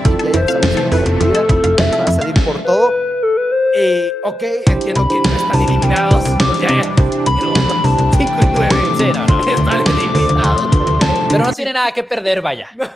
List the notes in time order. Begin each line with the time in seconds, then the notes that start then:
Already playing: E5
0.05 F1 C3 F3 A3 C4 E4 F4 A4, kick, closed hi-hat
0.19 A4, closed hi-hat
0.34 F1 E4 C5, closed hi-hat
0.48 C4 E4 F4 A4 F5, closed hi-hat
0.63 F1 F3, snare, closed hi-hat
0.77 A4, closed hi-hat
0.91 F1 C4 E4 F4 A4 B4, open hi-hat
1.06 F1, closed hi-hat
1.20 F1 F3 A4, closed hi-hat
1.35 A4, closed hi-hat
1.49 F1 C4 E4 F4 A4, kick, closed hi-hat
1.64 F1 F5, closed hi-hat
1.78 F1 F3 C4 E4 F4 A4 E5, snare, closed hi-hat
1.93 A4, closed hi-hat
2.07 F2 E4, closed hi-hat
2.21 F5, closed hi-hat
2.36 kick, snare
2.65 B4
3.23 A4
3.37 B4
3.51 C5
4.67 C2 C3 E3 G3 D4 E4 G4 C5, kick, closed hi-hat
4.81 closed hi-hat
4.95 C2 B5, closed hi-hat
5.10 D4 E4 G4 C5, closed hi-hat
5.24 C2, snare, closed hi-hat
5.39 closed hi-hat
5.53 C2 D4 E4 G4 C5 A5, open hi-hat
5.68 C2, closed hi-hat
5.82 C2 G5, closed hi-hat
5.96 closed hi-hat
6.11 C2 D4 E4 G4 C5, kick, closed hi-hat
6.25 C2, closed hi-hat
6.40 C2 D4 E4 G4 C5 D6, snare, closed hi-hat
6.54 closed hi-hat
6.69 C3, closed hi-hat
6.83 closed hi-hat
6.97 C2 A3 D4 E4 G4 C5, kick, closed hi-hat
7.12 closed hi-hat
7.26 C2 B5, closed hi-hat
7.41 D4 E4 G4 C5, closed hi-hat
7.55 C2, snare, closed hi-hat
7.70 closed hi-hat
7.84 C2 D4 E4 G4 C5 A5, open hi-hat
7.98 C2, closed hi-hat
8.13 C2 G5, kick, closed hi-hat
8.27 closed hi-hat
8.42 C2 D4 E4 G4 C5, kick, closed hi-hat
8.56 C2, closed hi-hat
8.70 C2 D4 E4 G4 C5 D6, snare, closed hi-hat
8.85 closed hi-hat
8.99 C3, closed hi-hat
9.14 closed hi-hat
9.28 D2 F3 D4 F4 A4 C5 C6, kick, closed hi-hat
9.43 closed hi-hat
9.57 D2, closed hi-hat
9.71 D4 F4 A4 C5, closed hi-hat
9.86 D2 D6, snare, closed hi-hat
10.00 closed hi-hat
10.15 D2 D4 F4 A4 C5, open hi-hat
10.29 D2, closed hi-hat
10.44 D2 C6, closed hi-hat
10.58 closed hi-hat
10.72 D2 D4 F4 A4 B4, kick, closed hi-hat
10.87 D2, closed hi-hat
11.01 D2 D4 F4 A4 C5 A5, snare, closed hi-hat
11.16 closed hi-hat
11.30 D3, closed hi-hat
11.45 closed hi-hat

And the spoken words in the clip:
que Giants aún siguen con vida y va a salir por todo. Eh, ok, entiendo que no están eliminados los Giants, pero 5 y 9 sí, no, no, están eliminados los Giants. Pero no tiene nada que perder, vaya.